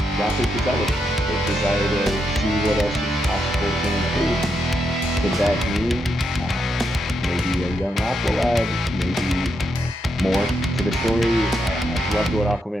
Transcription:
Already playing: G1 G2 D3 G3 G5
0.00 kick
0.28 G1, crash
0.44 kick
0.57 E1 G2 D3 G3, kick
0.87 F1 D3 A3 B4, kick, crash
0.91 D4
1.18 F1, kick
1.46 F1 C5, crash
2.06 F1 D5, snare, crash
2.36 F1 E5, kick
2.65 F1, crash
2.80 D5, kick
2.94 D2 D3 A3 D4 D5, kick
3.22 E1 E2 B2 D5, kick, crash
3.26 E3
3.54 E1, kick
3.84 E1, crash
4.13 E1 E5
4.42 E1, snare, crash
4.73 kick
5.02 E1, crash
5.17 kick
5.31 E1 E2 B2 E3, snare
5.46 floor tom
5.61 E1 E2 B2, kick, china
5.75 E1 E2 B2, kick
5.91 E1 E2 B2, kick
6.05 E1 E2 B2, kick
6.19 F1 F2 C3, kick, china
6.35 E1 E2 B2, kick
6.49 B1 B2 F#3 B3, kick
6.80 snare, china
6.93 E1 E2 B2, kick
7.09 E1 E2 B2, kick
7.23 F1 F2 C3, kick
7.38 A1 A2 E3, kick, china
7.53 E1 E2 B2, kick
7.97 A#1 A#2 F3 A#3, kick, china
8.26 E1 E2 B2, kick
8.42 E1 E2 B2, kick
8.55 A1 A2 E3 A3, kick, china
8.86 E1 E2 B2, kick
9.00 E1 E2 B2, kick
9.14 E1 E2 B2, snare, china
9.29 F1 F2 C3, kick
9.44 E1 E2 B2, kick
9.60 E1 E2 B2, kick
9.75 china
10.04 E1 E2 B2, kick
10.18 E1 E2 B2, kick
10.32 E1 E2 B2, kick, china
10.48 E1 E2 B2, kick
10.62 E1 E2 B2, kick
10.78 E1 E2 B2, kick
10.92 F1 F2 C3, kick, china
11.07 E1 E2 B2, kick
11.22 B1 B2 F#3 B3, kick
11.52 snare, china
11.66 E1 E2 B2, kick
11.82 E1 E2 B2, kick
11.96 F1 F2 C3, kick
12.10 A1 A2 E3, kick, china
12.25 E1 E2 B2, kick

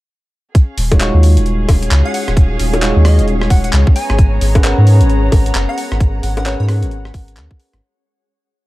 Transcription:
0.55 C#4 G#4 F5, kick, closed hi-hat
0.78 D#1, open hi-hat
0.92 G#3 D#4 F4 F#4 C#5, kick, closed hi-hat, high bongo
1.00 G#3 D#4 F4 F#4 C#5, clap, closed hi-hat
1.14 D#2
1.23 F5, open hi-hat
1.37 D#1, closed hi-hat
1.46 closed hi-hat
1.69 D#1, kick, open hi-hat, high bongo
1.83 closed hi-hat
1.91 C#2, clap, closed hi-hat
2.05 F#5
2.14 F#5, open hi-hat
2.28 D#1, cross-stick, closed hi-hat
2.37 kick, closed hi-hat
2.59 D#1, open hi-hat
2.73 G#3 D#4 F4 F#4 C#5, closed hi-hat, high bongo
2.82 G#3 D#4 F4 F#4 C#5, clap, closed hi-hat
2.96 D#2
3.05 D#5, cross-stick, open hi-hat
3.19 D#1, closed hi-hat
3.28 closed hi-hat
3.42 cross-stick
3.50 D#1 F#5, kick, open hi-hat
3.64 F#5, closed hi-hat
3.73 C#2, clap, closed hi-hat
3.87 kick
3.96 B3 G#5 A#5, open hi-hat
4.10 G#1, cross-stick, closed hi-hat
4.19 kick, closed hi-hat
4.35 F#5
4.41 G#1, open hi-hat
4.55 C#4 G#4 A#4 B4 F#5, kick, closed hi-hat, high bongo
4.64 C#4 G#4 A#4 B4 F#5, clap, closed hi-hat
4.78 G#2
4.87 open hi-hat
5.01 G#1, closed hi-hat
5.10 closed hi-hat
5.32 G#1, kick, open hi-hat, high bongo
5.46 closed hi-hat
5.55 F#1, clap, closed hi-hat
5.69 F#5
5.78 F#5, open hi-hat
5.92 G#1, cross-stick, closed hi-hat
6.00 kick, closed hi-hat
6.23 G#1 F#5, open hi-hat
6.37 C#4 G#4 A#4 B4 F#5, closed hi-hat, high bongo
6.46 C#4 G#4 A#4 B4 C#5 F#5, clap, closed hi-hat
6.60 G#2 C#5
6.69 cross-stick, open hi-hat
6.83 G#1, closed hi-hat
6.91 closed hi-hat
7.05 cross-stick
7.14 G#1, kick, open hi-hat
7.28 closed hi-hat
7.37 D#2, clap, closed hi-hat
7.51 kick
7.60 open hi-hat
7.73 G#1, cross-stick, closed hi-hat

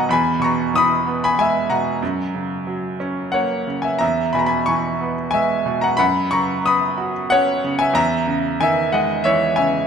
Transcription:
Already playing: D#2 B2 D#3 F#3 B3 D#5 F#5 G#5
0.09 E2 G#5 B5
0.39 B2 C#6
0.44 A#5
0.73 E3 D#6
0.78 B5
1.07 B3
1.24 G#5 B5
1.38 G#3 E5 G#5
1.70 B2 F#5 A#5
2.02 F#2
2.35 C#3
2.67 F#3
3.00 C#4
3.32 A#3 C#5 F#5
3.67 C#3
3.82 E5 G#5
3.99 E2 E5 A#5
4.33 B2 G#5 B5
4.39 A#5
4.46 G#5 B5
4.66 E3 G#5 C#6
5.01 B3
5.31 G#3 E5 G#5
5.66 B2
5.81 F#5 A#5
5.97 F#2 F#5 B5
6.31 C#3 A#5 C#6
6.63 B3 B5 D#6
6.98 F#4
7.30 C#4 C#5 F#5
7.64 C#3
7.79 E5 G#5
7.93 E2 E5 A#5
8.27 C#3
8.60 D#3 E5 G#5
8.92 G#3 D#5 F#5
9.24 E3 C#5 E5
9.56 C#3 E5 G#5

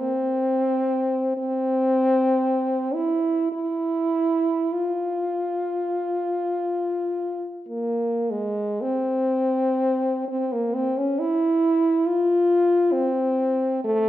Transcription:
0.00 C4
1.37 C4
2.94 E4
3.52 E4
4.73 F4
7.68 A#3
8.31 G#3
8.81 C4
10.28 C4
10.52 A#3
10.74 C4
10.97 C#4
11.19 E4
12.06 F4
12.92 C4
13.84 A3

